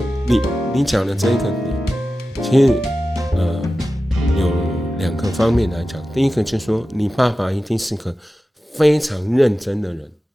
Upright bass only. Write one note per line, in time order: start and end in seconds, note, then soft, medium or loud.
0.00 0.42 C2 medium
0.43 0.90 D#2 medium
0.91 1.38 G2 medium
1.40 1.86 C3 medium
1.88 2.34 B2 medium
2.35 2.82 A#2 medium
2.84 3.30 D#2 medium
3.32 3.78 F2 medium
3.79 4.26 C2 medium
4.27 7.33 D#2 medium